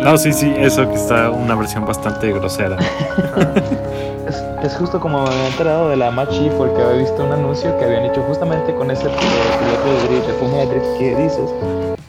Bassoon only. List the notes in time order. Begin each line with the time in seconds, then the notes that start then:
Already playing: D#4
0.29 D#4
1.81 C#4
6.27 A3
7.18 B3
7.62 C#4
8.50 B3
8.93 C#4
10.04 A3
10.26 B3
11.15 C#4
11.37 B3
11.62 A3